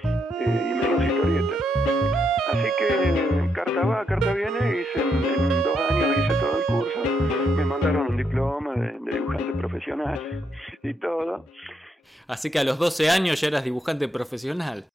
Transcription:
X:1
M:4/4
L:1/16
Q:"Swing 16ths" 1/4=116
K:Bbm
V:1 name="Alto saxophone"
E2 F6 A3 B d2 d2 | f2 e d8 z4 z | B2 A2 B4 d2 d2 e4 | d4 B2 A8 z2 |
z16 | z16 |]
V:2 name="Hollow-body jazz guitar"
z6 [DAc]2 [DAc]2 z4 [DAd]2 | z6 [DAc]2 [DAc]2 z2 [DAc]2 z2 | z6 [DAc]2 [DAc]2 z4 [DAd]2 | z6 [DAc]2 [DAc]2 z2 [DAc]2 z2 |
z6 [DAc]2 [DAc]2 z4 [DAd]2 | z6 [DAc]2 [DAc]2 z2 [DAc]2 z2 |]
V:3 name="Picked electric bass" clef=bass
B,,, z2 B,, z3 E,, z F,,2 z2 D,, z A,,, | B,,, z2 B,, z3 E,, z F,,2 z2 B,, z A,,, | B,,, z2 B,, z3 E,, z F,,2 z2 D,, z A,,, | B,,, z2 B,, z3 E,, z F,,2 z F,, z =G,,, A,,, |
B,,, z2 B,, z3 E,, z F,,2 z2 D,, z A,,, | B,,, z2 B,, z3 E,, z F,,2 z2 B,, z A,,, |]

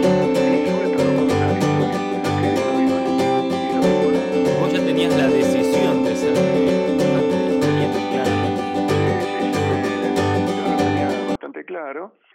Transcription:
X:1
M:4/4
L:1/8
Q:"Swing" 1/4=190
K:G
V:1 name="Steel-string acoustic guitar"
[D,F,CDA] [CDA] [D,F,CDA] [CDA] [F,CDA] [CDA] [D,F,CDA] [CDA] | [G,,D,G,B,DG] [G,B,DG] [G,,D,G,B,DG] [G,B,DG] [G,B,DG] [G,B,DG] [G,,D,G,B,DG] [G,B,DG] | [C,G,CEG] [CEG] [G,CEG] [CEG] [C,G,CEG] [CEG] [G,CEG] [CEG] | [D,F,CDA] [CDA] [F,CDA] [CDA] [D,F,CDA] [CDA] [F,CDA] [CDA] |
[D,F,CDA] [CDA] [F,CDA] [CDA] [D,F,CDA] [CDA] [F,CDA] [CDA] | [D,F,CDA] [CDA] [F,CDA] [CDA] [D,F,CDA] [CDA] [F,CDA] [CDA] | [G,,D,G,B,DG] [G,B,DG] [G,B,DG] [G,B,DG] [G,,D,G,B,DG] [G,B,DG] [G,B,DG] [G,B,DG] | [G,,D,G,B,DG] [G,B,DG] [G,B,DG] [G,B,DG] [G,,D,G,B,DG] [G,B,DG] [G,B,DG] [G,B,DG] |
[G,,D,G,B,DG] [G,B,DG] [G,B,DG] [G,B,DG] [G,,D,G,B,DG] [G,B,DG] [G,B,DG] [G,B,DG] |]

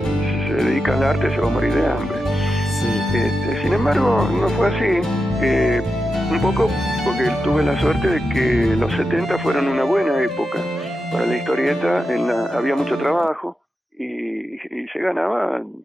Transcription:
X:1
M:4/4
L:1/16
Q:"Swing 16ths" 1/4=108
K:G
V:1 name="Violin"
z6 e2 d6 d2 | a12 z4 | z6 e4 e2 f2 g2 | a2 f2 d2 g6 z4 |
[K:Flyd] z2 f2 e2 d4 c4 f2- | f3 d3 e4 d4 z2 |]
V:2 name="Steel-string acoustic guitar"
[G,B,DA]3 [B,DA] [G,B,DA]3 [B,DA]2 [B,DA] [G,B,DA] [B,DA] [G,B,DA]2 [G,B,DA] [B,DA] | [G,B,DA]3 [B,DA] [G,B,DA]3 [B,DA]2 [B,DA] [G,B,DA]2 [G,B,DA]2 [G,CEA] [CEA] | [A,,G,CEA]3 [CEA] [A,,G,CEA]3 [CEA]2 [CEA] [G,CEA]2 [A,,G,CEA]2 [G,CEA] [CEA] | [D,F,A,B,A]3 [A,B,A] [D,F,A,B,A]3 [A,B,A] [C,G,_B,EG] [B,EG] [G,B,EG]2 [C,G,B,EG]2 [G,B,EG] [B,EG] |
[K:Flyd] [F,CDA]2 [F,C]2 [F,CDA]3 [F,C]2 [F,C] [F,C]2 [F,CDA]2 [F,C] [F,C] | [F,CDA]2 [F,C]2 [F,CDA]3 [F,C]2 [F,C] [F,C]2 [F,CDA]2 [G,A,] [G,A,] |]
V:3 name="Fingered electric bass" clef=bass
G,,,4- G,,, z G,,,4 A,,,4 F,,,2 | G,,,4- G,,, z G,,,4 G,,,4 A,,,2- | A,,,4- A,,, z A,,,4 A,,,4 C,,2 | D,,4- D,, z D,,2 C,, C,, z D,,2 C,, G,,,2 |
[K:Flyd] z16 | z16 |]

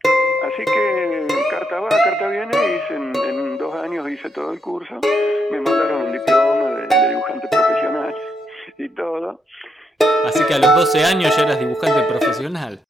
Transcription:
X:1
M:4/4
L:1/8
Q:"Swing" 1/4=97
K:Db
V:1 name="Resonator guitar played with a steel bar"
c2 c2 e2 f2 | e2 d4- d z | [K:C#m] [Gd]2 [Ec]2 [Ge]2 [cf]2 | [Ae]3 z4 z |
[Ad] [Ec] [Af]2 [Ae]2 [Ad] [Ec] |]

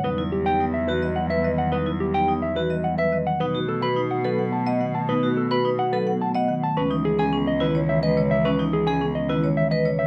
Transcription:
X:1
M:3/4
L:1/16
Q:1/4=107
K:Bphr
V:1 name="Clean electric guitar"
B z G g z e B z f e z f | B z G g z e B z f e z f | B z A b z f B z a f z a | B z A b z f B z a f z a |
B z ^G ^g z ^d B z e d z e | B z ^G ^g z ^d B z e d z e |]
V:2 name="Vibraphone"
^D E z G D z F ^d z B d z | ^D E z G D z F ^d z B d z | ^D F z B D z A f z ^d f z | ^D F z B D z A f z ^d f z |
^C ^D z ^G C z E ^c z B c z | ^C ^D z ^G C z E ^c z B c z |]
V:3 name="Marimba" clef=bass
G, F, G, ^D B, z E, G, F, G, ^D, F, | G, F, G, ^D B, z E, G, F, G, ^D, F, | B, A, B, F ^D F F, B, A, B, ^D, A, | B, A, B, F ^D F F, B, A, B, ^D, A, |
^G, E, G, ^C B, C ^D, G, E, G, ^C, E, | ^G, E, G, ^C B, C ^D, G, E, G, ^C, E, |]
V:4 name="Cello" clef=bass
E,,12- | E,,12 | B,,12- | B,,12 |
^C,,12- | ^C,,12 |]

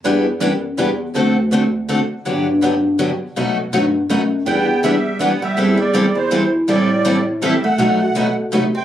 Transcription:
X:1
M:3/4
L:1/16
Q:"Swing" 1/4=163
K:Em
V:1 name="Accordion"
z12 | z12 | z12 | z12 |
g4 e4 f2 e2- | e2 d4 c4 z2 | d6 z2 e2 f2- | f6 z4 g2 |]
V:2 name="Steel-string acoustic guitar"
[E,G,DEB]2 z2 [E,G,DEB] z3 [E,G,DEB] z3 | [D,A,CFA]2 z2 [D,A,CFA] z3 [D,A,CFA] z3 | [D,F,B,DG]2 z2 [D,F,B,DG] z3 [D,F,B,DG] z3 | [B,,F,A,^DFB]2 z2 [B,,F,A,DFB] z3 [B,,F,A,DFB] z3 |
[E,G,DEB]2 z2 [E,G,DEB] z3 [E,G,DEB] z3 | [E,G,CEA]2 z2 [E,G,CEA] z3 [E,G,CEA] z3 | [E,G,CEA]2 z2 [E,G,CEA] z3 [E,G,CEA] z3 | [B,,F,A,^DFB]2 z2 [B,,F,A,DFB] z3 [B,,F,A,DFB] z3 |]
V:3 name="Steel-string acoustic guitar"
[E,B,DG]2 z2 [E,B,DG] z3 [E,B,DG] z3 | [D,A,CFA]2 z2 [D,A,CFA] z3 [D,A,CFA] z3 | [D,F,B,DG]2 z2 [D,F,B,DG] z3 [D,F,B,DG] z3 | [B,,F,A,^DF]2 z2 [B,,F,A,DF] z3 [B,,F,A,DF] z3 |
[E,B,DG]2 z2 [E,B,DG] z3 [E,B,DG] z3 | [E,G,CEA]2 z2 [E,G,CEA] z3 [E,G,CEA] z3 | [E,G,CEA]2 z2 [E,G,CEA] z3 [E,G,CEA] z3 | [B,,F,A,^DF]2 z2 [B,,F,A,DF] z3 [B,,F,A,DF] z3 |]
V:4 name="Steel-string acoustic guitar" clef=bass
z12 | z12 | z12 | z12 |
B,4 G,4 B,2 G,2- | G,2 G,4 E,4 z2 | G,6 z2 G,2 A,2- | A,6 z4 C2 |]
V:5 name="Bass clarinet" clef=bass
E,,4 F,,4 E,,4 | D,,12 | G,,12 | B,,4 G,,4 F,,4 |
E,,8- E,, z3 | E,,12 | A,,12 | B,,4 B,,4 C,4 |]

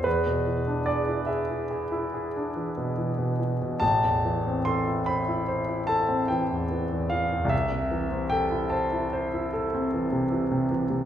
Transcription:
X:1
M:9/8
L:1/16
Q:3/8=49
K:Ephr
V:1 name="Grand piano"
B4 d2 e8- e2 z2 | a4 c'2 b4 a2 g4 f2 | e4 g2 a8- a2 z2 |]
V:2 name="Grand piano" clef=bass
E,, B,, E, D ^G E G E G E G D E, B,, E, B,, E, B,, | A,,, E,, E, C A E c E c E A C E, E,, E, E,, E, E,, | C,, C, E, C A E c E c E A C E, C, E, C, E, C, |]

